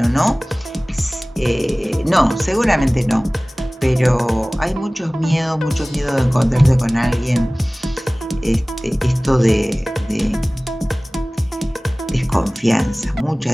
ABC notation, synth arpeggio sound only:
X:1
M:4/4
L:1/16
Q:"Swing 16ths" 1/4=127
K:Em
V:1 name="Synth arpeggio sound"
z2 E z2 E z3 E z2 E z3 | E z2 E z3 E z2 E z3 E z | z E z3 E z2 E z2 E D z2 B | E z3 E z2 E z3 E z2 E z |
z2 E z2 E z3 E z2 E z3 | E z2 E z3 E z2 E z3 E z | z E z3 E z2 E z3 B z2 e |]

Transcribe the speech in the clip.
o no. Eh, no, seguramente no. Pero hay muchos miedos, muchos miedos de encontrarte con alguien. Este, esto de, de desconfianza, mucha